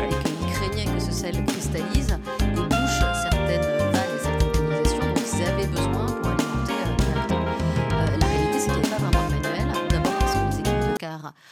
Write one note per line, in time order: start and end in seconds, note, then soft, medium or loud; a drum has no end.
0.00 0.86 G#3 medium
0.00 0.86 C4 medium
0.00 0.88 C#4 medium
0.00 0.89 D#4 medium
0.00 0.10 F4 medium
0.00 0.87 F4 medium
0.00 0.88 G4 medium
0.00 0.22 G#4 medium
0.00 0.65 G#4 medium
0.00 0.10 C5 medium
0.11 0.21 C#2 medium
0.11 0.20 C4 medium
0.11 0.22 C#4 soft
0.11 0.20 F4 medium
0.11 0.22 F4 medium
0.11 0.20 G#4 medium
0.11 0.21 C5 medium
0.11 0.20 C5 medium
0.11 snare soft
0.11 closed hi-hat medium
0.25 muted clean electric guitar stroke soft
0.25 snare loud
0.41 0.51 F2 medium
0.41 0.55 C#4 medium
0.41 0.55 F4 medium
0.41 0.55 C5 medium
0.41 closed hi-hat soft
0.55 0.67 G1 medium
0.55 0.75 C4 medium
0.55 0.76 F4 medium
0.55 0.75 G#4 medium
0.55 0.75 C5 loud
0.55 closed hi-hat medium
0.72 0.82 F1 medium
0.72 muted clean electric guitar stroke soft
0.72 closed hi-hat medium
0.85 1.18 A#1 loud
0.85 1.75 G#3 medium
0.85 1.02 G#3 medium
0.85 1.75 C4 medium
0.85 1.75 D4 medium
0.85 1.02 D4 medium
0.85 1.76 F4 medium
0.85 0.94 F#4 medium
0.85 1.02 G4 medium
0.85 closed hi-hat loud
0.94 1.79 G4 loud
1.04 muted clean electric guitar stroke soft
1.17 muted clean electric guitar stroke soft
1.17 closed hi-hat medium
1.33 1.43 C2 medium
1.33 1.45 G#3 medium
1.33 1.44 D4 medium
1.33 1.44 G#4 medium
1.33 closed hi-hat medium
1.48 muted clean electric guitar stroke soft
1.48 snare loud
1.64 1.74 D2 medium
1.64 muted clean electric guitar stroke soft
1.64 closed hi-hat soft
1.77 1.94 G#3 medium
1.77 1.93 C4 medium
1.77 1.94 D4 medium
1.77 1.94 G4 medium
1.77 1.93 G#4 medium
1.77 1.93 C5 medium
1.77 closed hi-hat medium
1.94 2.05 C2 medium
1.94 2.06 G#3 soft
1.94 2.05 D4 medium
1.94 2.05 G4 medium
1.94 kick medium
1.94 closed hi-hat medium
2.09 muted clean electric guitar stroke soft
2.09 kick medium
2.09 closed hi-hat medium
2.25 2.35 C4 medium
2.25 2.35 G#4 medium
2.25 2.35 C5 loud
2.25 muted clean electric guitar stroke soft
2.25 closed hi-hat soft
2.39 2.61 G#1 medium
2.39 3.06 G#3 medium
2.39 2.55 G#3 medium
2.39 3.06 C4 medium
2.39 3.07 D4 medium
2.39 2.56 D4 medium
2.39 3.07 F4 medium
2.39 2.56 G4 medium
2.39 3.07 G#4 medium
2.39 kick medium
2.39 closed hi-hat medium
2.56 2.68 G#3 soft
2.56 2.65 C4 medium
2.56 2.67 D4 soft
2.56 2.67 G4 medium
2.56 2.65 G#4 medium
2.56 2.65 C5 medium
2.56 closed hi-hat soft
2.70 3.01 C2 medium
2.70 3.35 F5 loud
2.70 snare loud
2.88 3.01 G#3 medium
2.88 3.01 D4 medium
2.88 3.01 G4 medium
3.01 3.22 A#1 medium
3.01 3.21 C4 medium
3.01 3.21 G#4 medium
3.01 3.21 C5 loud
3.01 muted clean electric guitar stroke soft
3.01 kick medium
3.01 closed hi-hat medium
3.17 muted clean electric guitar stroke soft
3.17 closed hi-hat medium
3.31 3.64 D#2 loud
3.31 5.74 D#3 medium
3.31 4.20 A#3 medium
3.31 4.20 D4 medium
3.31 3.47 D4 medium
3.31 4.21 D#4 medium
3.31 4.21 F4 medium
3.31 3.39 F#4 medium
3.31 5.75 G4 medium
3.31 3.47 G4 loud
3.31 3.47 A#4 loud
3.31 5.75 D5 medium
3.31 3.96 D5 loud
3.31 kick loud
3.31 closed hi-hat loud
3.39 4.24 G4 medium
3.48 closed hi-hat soft
3.62 muted clean electric guitar stroke soft
3.62 closed hi-hat medium
3.79 4.00 G2 medium
3.79 3.90 D4 medium
3.79 3.90 G4 medium
3.79 3.89 C5 medium
3.79 closed hi-hat medium
3.94 4.24 C5 medium
3.94 muted clean electric guitar stroke soft
3.94 snare loud
4.10 muted clean electric guitar stroke soft
4.10 closed hi-hat soft
4.23 4.45 D#2 medium
4.23 4.38 D4 medium
4.23 4.39 D4 medium
4.23 4.38 G4 medium
4.23 4.40 G4 medium
4.23 4.37 A#4 medium
4.23 5.43 A#4 medium
4.23 4.40 A#4 medium
4.23 4.38 D5 medium
4.23 closed hi-hat medium
4.40 4.51 D4 medium
4.40 4.51 G4 medium
4.40 4.51 A#4 medium
4.40 kick loud
4.40 closed hi-hat medium
4.54 4.75 D#3 loud
4.54 muted clean electric guitar stroke soft
4.54 kick medium
4.54 closed hi-hat medium
4.70 4.80 D4 medium
4.70 4.79 G4 medium
4.70 4.80 A#4 medium
4.70 4.80 D5 medium
4.70 muted clean electric guitar stroke soft
4.84 5.51 A#3 medium
4.84 5.51 D4 medium
4.84 5.00 D4 medium
4.84 5.51 D#4 medium
4.84 5.52 F4 medium
4.84 5.00 G4 medium
4.84 4.92 A4 medium
4.84 5.01 A#4 medium
4.84 kick medium
4.84 closed hi-hat medium
4.92 5.55 A#4 medium
5.01 5.11 D#2 medium
5.01 5.10 D4 medium
5.01 5.12 D4 soft
5.01 5.10 G4 medium
5.01 5.12 G4 medium
5.01 5.10 A#4 medium
5.01 5.12 A#4 medium
5.01 5.10 D5 loud
5.01 closed hi-hat soft
5.16 muted clean electric guitar stroke medium
5.16 snare loud
5.33 5.42 G2 medium
5.33 5.46 D4 medium
5.33 5.46 G4 medium
5.33 5.45 A#4 medium
5.46 5.58 C2 medium
5.46 5.66 D4 medium
5.46 5.58 D4 medium
5.46 5.66 G4 medium
5.46 5.59 G4 medium
5.46 5.66 A#4 medium
5.46 5.59 A#4 medium
5.46 5.66 D5 loud
5.46 closed hi-hat medium
5.62 5.72 D2 medium
5.62 muted clean electric guitar stroke soft
5.62 closed hi-hat medium
5.76 6.09 G1 loud
5.76 6.98 G3 medium
5.76 6.65 A#3 loud
5.76 6.98 A#3 medium
5.76 6.65 C#4 medium
5.76 6.98 C#4 medium
5.76 5.92 C#4 medium
5.76 6.98 F4 medium
5.76 6.65 F4 medium
5.76 5.93 F4 medium
5.76 6.66 G4 medium
5.76 5.84 G#4 medium
5.76 5.93 A#4 loud
5.76 closed hi-hat medium
5.84 6.69 A4 loud
5.93 muted clean electric guitar stroke soft
5.93 closed hi-hat soft
6.08 muted clean electric guitar stroke soft
6.08 closed hi-hat medium
6.24 6.33 A#1 medium
6.24 6.35 C#4 medium
6.24 6.35 F4 medium
6.24 6.34 C5 medium
6.24 closed hi-hat medium
6.39 muted clean electric guitar stroke soft
6.39 snare loud
6.54 6.64 C2 medium
6.54 muted clean electric guitar stroke soft
6.68 6.83 C#4 medium
6.68 6.84 C#4 medium
6.68 6.84 F4 medium
6.68 6.83 G4 medium
6.68 6.83 A#4 medium
6.68 6.85 A#4 loud
6.68 6.83 C#5 medium
6.68 open hi-hat medium
6.85 6.95 A#1 medium
6.85 6.96 C#4 soft
6.85 6.96 F4 medium
6.85 6.96 A#4 medium
6.85 closed hi-hat soft
6.99 7.20 C2 loud
6.99 8.20 C3 medium
6.99 7.24 G#3 medium
6.99 8.20 G#3 medium
6.99 8.20 A#3 medium
6.99 7.24 C4 medium
6.99 8.20 E4 medium
6.99 7.24 E4 medium
6.99 7.24 G4 medium
6.99 7.24 A#4 loud
6.99 muted clean electric guitar stroke soft
6.99 kick medium
6.99 snare medium
7.16 7.25 A#3 loud
7.16 7.25 E4 medium
7.16 7.25 G4 medium
7.16 7.25 A#4 loud
7.16 muted clean electric guitar stroke medium
7.29 7.50 E2 medium
7.29 7.96 G#3 medium
7.29 7.96 C4 medium
7.29 7.96 E4 medium
7.29 7.45 E4 medium
7.29 7.97 G4 medium
7.29 7.45 G#4 medium
7.29 7.46 A#4 medium
7.29 7.97 C5 medium
7.29 high tom medium
7.46 7.55 A#3 medium
7.46 7.55 E4 medium
7.46 7.57 E4 soft
7.46 7.55 G4 medium
7.46 7.57 G#4 medium
7.46 7.55 A#4 loud
7.46 7.57 A#4 medium
7.59 7.81 E2 medium
7.59 muted clean electric guitar stroke medium
7.59 mid tom medium
7.76 7.91 E4 medium
7.76 7.90 G#4 medium
7.76 7.90 A#4 medium
7.76 mid tom medium
7.90 8.11 G#1 medium
7.90 8.10 A#3 loud
7.90 8.10 E4 loud
7.90 8.10 G4 medium
7.90 8.10 A#4 loud
7.90 muted clean electric guitar stroke soft
7.90 floor tom medium
8.07 muted clean electric guitar stroke soft
8.07 floor tom medium
8.21 8.42 C#2 loud
8.21 10.48 C#3 medium
8.21 8.44 G#3 medium
8.21 8.44 C4 medium
8.21 8.44 C#4 medium
8.21 8.44 D#4 medium
8.21 10.48 D#4 medium
8.21 8.37 D#4 medium
8.21 8.44 F4 medium
8.21 10.48 F4 medium
8.21 8.37 F4 medium
8.21 8.79 G#4 loud
8.21 10.48 C5 medium
8.21 8.38 C5 medium
8.21 kick loud
8.21 crash loud
8.38 muted clean electric guitar stroke soft
8.38 closed hi-hat soft
8.51 9.40 G#3 medium
8.51 9.40 C4 medium
8.51 9.40 C#4 medium
8.51 9.40 D#4 medium
8.51 9.40 G5 medium
8.51 muted clean electric guitar stroke soft
8.51 closed hi-hat medium
8.67 8.77 C#2 medium
8.67 8.78 C4 loud
8.67 8.79 D#4 soft
8.67 8.78 F4 medium
8.67 8.79 F4 medium
8.67 8.78 G#4 loud
8.67 8.78 C5 loud
8.67 8.79 C#5 medium
8.67 closed hi-hat medium
8.84 muted clean electric guitar stroke soft
8.84 snare loud
8.98 9.08 C#3 medium
8.98 muted clean electric guitar stroke medium
8.98 closed hi-hat medium
9.13 9.27 C4 medium
9.13 9.28 D#4 medium
9.13 9.27 F4 medium
9.13 9.28 F4 medium
9.13 9.27 G#4 medium
9.13 9.27 C5 medium
9.13 9.29 C5 medium
9.13 kick loud
9.13 open hi-hat medium
9.29 9.39 C#2 loud
9.29 9.40 D#4 soft
9.29 9.40 F4 medium
9.29 9.40 C5 medium
9.29 closed hi-hat medium
9.43 9.54 C4 loud
9.43 9.54 F4 loud
9.43 10.08 F4 medium
9.43 9.54 G#4 loud
9.43 9.54 C5 loud
9.43 muted clean electric guitar stroke soft
9.43 closed hi-hat medium
9.59 9.69 C#2 medium
9.59 muted clean electric guitar stroke soft
9.59 closed hi-hat soft
9.74 9.89 D#4 medium
9.74 9.89 F4 medium
9.74 9.88 C5 medium
9.74 closed hi-hat medium
9.90 10.00 D#2 medium
9.90 10.33 G#3 loud
9.90 10.33 C4 medium
9.90 10.01 D#4 medium
9.90 10.00 F4 medium
9.90 10.33 F4 medium
9.90 10.00 C5 medium
9.90 10.33 C5 loud
9.90 kick loud
9.90 closed hi-hat medium
10.04 10.52 G4 loud
10.04 muted clean electric guitar stroke soft
10.04 snare loud
10.20 10.33 D#4 medium
10.20 10.34 F4 medium
10.20 10.34 C5 medium
10.20 kick medium
10.20 closed hi-hat medium
10.34 10.55 G1 medium
10.34 10.58 G#3 medium
10.34 10.58 C4 medium
10.34 10.58 C#4 medium
10.34 10.58 D#4 medium
10.34 10.58 F4 medium
10.34 muted clean electric guitar stroke soft
10.34 closed hi-hat medium
10.51 muted clean electric guitar stroke soft
10.51 closed hi-hat medium
10.64 10.86 C2 loud
10.64 10.97 C3 medium
10.64 10.88 F#3 medium
10.64 10.97 A#3 medium
10.64 10.88 A#3 medium
10.64 10.88 C4 medium
10.64 10.97 D#4 medium
10.64 10.89 D#4 medium
10.64 10.80 F#4 medium
10.64 10.89 F#4 medium
10.64 10.97 G#4 medium
10.64 10.80 A#4 medium
10.64 10.80 D#5 medium
10.64 10.97 F#5 medium
10.64 closed hi-hat loud
10.81 muted clean electric guitar stroke soft
10.81 closed hi-hat medium